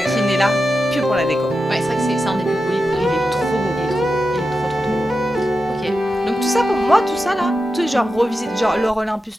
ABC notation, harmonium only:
X:1
M:6/8
L:1/8
Q:3/8=41
K:G
V:1 name="Harmonium"
[C,DE]6 | [D,,F]6 | [A,B,G]6 |]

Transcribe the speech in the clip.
euh, Qui n'est là que pour la déco. Ouais, c'est vrai que c'est, c'est un des plus beaux livres de notre Il est vie. trop beau. Il est trop beau. Il est trop trop trop beau. Ok. Donc tout ça pour moi, tout ça là, tout est genre revisite, genre l'or Olympus,